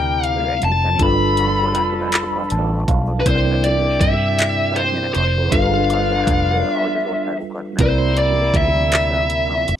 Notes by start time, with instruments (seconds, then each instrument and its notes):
Already playing: fingered electric bass D2, tine electric piano C3 C4 E4 A#4 D5, horn section E4 G4 A#4, lead electric guitar G5
0.24 lead electric guitar F5, closed hi-hat
0.62 fingered electric bass F1, lead electric guitar A5, closed hi-hat
0.98 fingered electric bass G1, tine electric piano G3 D4 F4 A4, horn section D4 F4 A4, kick, closed hi-hat
1.03 tine electric piano B4, lead electric guitar B5
1.37 closed hi-hat
1.75 fingered electric bass F1, closed hi-hat
2.12 clap, closed hi-hat
2.50 fingered electric bass A1, tine electric piano A5, closed hi-hat
2.88 fingered electric bass B1, tine electric piano F5, kick, closed hi-hat
3.20 lead electric guitar B4
3.25 fingered electric bass C2, tine electric piano C3 C4 E4 A#4, horn section D4 E4 G4, lead electric guitar C5, kick, closed hi-hat
3.30 tine electric piano D5
3.64 lead electric guitar D5, closed hi-hat
4.01 fingered electric bass G2, lead electric guitar E5, kick, closed hi-hat
4.39 clap, closed hi-hat
4.76 lead electric guitar C5, closed hi-hat
5.14 fingered electric bass F1, lead electric guitar C5, closed hi-hat
5.51 fingered electric bass G1, tine electric piano G3 D4 F4 A4, horn section B3 D4 F4, lead electric guitar F5, kick, closed hi-hat
5.56 tine electric piano B4
5.90 closed hi-hat
6.27 fingered electric bass F1, kick, closed hi-hat
6.70 lead electric guitar E5
7.78 fingered electric bass C2, tine electric piano C3 C4 E4 A#4, horn section G3 A#3 E4, lead electric guitar C5, kick, closed hi-hat
7.83 tine electric piano D5
8.17 lead electric guitar D5, closed hi-hat
8.54 fingered electric bass D2, lead electric guitar E5, kick, closed hi-hat
8.92 clap, closed hi-hat
9.30 closed hi-hat
9.68 fingered electric bass F1, closed hi-hat